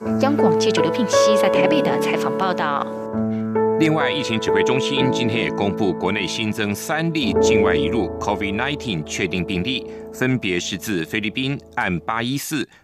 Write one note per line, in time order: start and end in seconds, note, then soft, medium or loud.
0.05 3.09 A2 soft
0.38 0.78 A4 medium
0.77 1.16 B4 medium
1.13 1.93 C#5 medium
1.54 3.09 D3 soft
1.54 3.09 F#3 soft
1.54 3.09 C#4 soft
1.90 2.66 A4 soft
3.13 7.32 A2 soft
3.55 3.98 A4 medium
4.00 4.50 B4 medium
4.48 4.96 A4 medium
4.97 7.32 E3 soft
4.97 7.32 A3 soft
4.97 7.32 C#4 soft
4.97 6.68 A4 soft
7.22 10.47 A1 soft
7.28 10.53 E2 soft
7.33 10.59 A3 soft
7.33 7.48 A4 soft
7.39 10.64 C#4 soft
7.44 10.69 E4 soft
7.49 10.75 A4 soft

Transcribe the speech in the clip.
央广记者刘聘熙在台北的采访报道。另外，疫情指挥中心今天也公布，国内新增三例境外移入 COVID-19 确定病例，分别是自菲律宾按八一四、